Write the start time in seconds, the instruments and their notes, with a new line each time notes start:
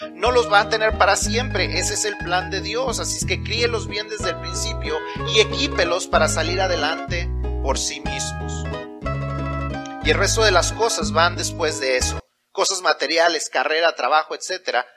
Already playing: nylon-string guitar A#3 D#4 G#4
0.26 upright bass D#2, nylon-string guitar D#3, mandolin D#5
0.35 mandolin D#5
0.42 mandolin D#5
0.50 mandolin D#5
0.57 nylon-string guitar A#3 D#4, mandolin D#5
0.61 nylon-string guitar G4, mandolin D#5
0.71 mandolin D#5
0.81 mandolin D#5
0.88 upright bass D#2, mandolin D#5
0.92 nylon-string guitar A#3 D#4 G4, mandolin D#5
1.02 mandolin D#5
1.11 mandolin D#5
1.22 upright bass G#1, nylon-string guitar G#3, mandolin G#5
1.33 mandolin G#5
1.41 mandolin G#5
1.50 mandolin G#5
1.56 nylon-string guitar D#4 G#4 B4, mandolin G#5
1.66 mandolin G#5
1.75 mandolin G#5
1.82 mandolin G#5
1.88 nylon-string guitar D#4 G#4 B4, mandolin G#5
1.97 mandolin G#5
2.04 mandolin G#5
2.13 mandolin G#5
2.20 upright bass D#2, nylon-string guitar D#3, mandolin G#5
2.27 mandolin G#5
2.34 mandolin G#5
2.41 mandolin G#5
2.57 nylon-string guitar D#4 G#4 B4
2.87 upright bass G#1, nylon-string guitar D#4 G#4 B4
3.22 upright bass E1, nylon-string guitar E3
3.57 nylon-string guitar E4 G#4 B4
3.88 nylon-string guitar E4 G#4 B4
4.19 upright bass B1, nylon-string guitar B2, mandolin B4 E5
4.54 nylon-string guitar E4 G#4 B4
4.84 nylon-string guitar E4 G#4 B4, mandolin G#4
4.90 mandolin B4
5.15 upright bass C#2, nylon-string guitar C#3, mandolin G#4
5.20 mandolin C#5
5.25 mandolin A#4 C#5
5.34 mandolin A#4 C#5
5.41 mandolin A#4 C#5
5.50 nylon-string guitar C#4 F4 G#4, mandolin A#4 C#5
5.56 mandolin A#4 C#5
5.65 mandolin A#4 C#5
5.71 mandolin A#4 C#5 F5
5.81 nylon-string guitar C#4 F4 G#4, mandolin B4
5.85 mandolin D#5
6.12 upright bass G#1, nylon-string guitar G#3, mandolin C#5 F5
6.23 mandolin C#5 F5
6.29 mandolin C#5 F5
6.36 mandolin C#5 F5
6.45 nylon-string guitar C#4 F4 G#4, mandolin C#5 F5
6.53 mandolin C#5 F5
6.60 mandolin C#5 F5
6.69 mandolin C#5 F5
6.77 nylon-string guitar C#4 F4 G#4, mandolin F5
6.82 mandolin C#5 F5
6.89 mandolin C#5 F5
6.97 mandolin C#5 F5
7.08 upright bass B1, nylon-string guitar B2
7.43 nylon-string guitar B3 D#4 G#4
7.72 nylon-string guitar B3 D#4 G#4
8.04 upright bass D#2, nylon-string guitar B2, mandolin D#5 G#5
8.40 nylon-string guitar B3 D#4 G#4
8.64 mandolin C#5 E5
8.71 nylon-string guitar B3 D#4 G#4, mandolin B4 D#5
9.02 upright bass C#2, nylon-string guitar C#3, mandolin C#5
9.06 mandolin E5
9.13 mandolin C#5 E5
9.21 mandolin C#5 E5
9.28 mandolin C#5 E5
9.35 nylon-string guitar C#4 E4 B4, mandolin C#5 E5
9.43 mandolin C#5 E5
9.50 mandolin C#5 E5
9.59 mandolin C#5 E5
9.70 nylon-string guitar C#4 E4 B4, mandolin D#5 G5
10.01 upright bass G#1, nylon-string guitar G#3, mandolin E5 G#5
10.10 mandolin E5 G#5
10.18 mandolin E5 G#5
10.27 mandolin E5 G#5
10.36 nylon-string guitar C#4 E4 B4, mandolin E5 G#5
10.42 mandolin E5
10.47 mandolin E5 G#5
10.55 mandolin E5 G#5
10.64 mandolin E5 G#5
10.69 nylon-string guitar C#4 E4 B4, mandolin E5 G#5
10.76 mandolin G#5
10.81 mandolin E5 G#5
10.90 mandolin E5 G#5
11.00 upright bass G#1, nylon-string guitar G#3
11.36 nylon-string guitar D#4 G#4 B4
11.70 nylon-string guitar D#4 G#4 B4
12.01 upright bass D#2, nylon-string guitar D#3, mandolin D#5 G#5
12.09 mandolin E5 G#5
12.15 mandolin E5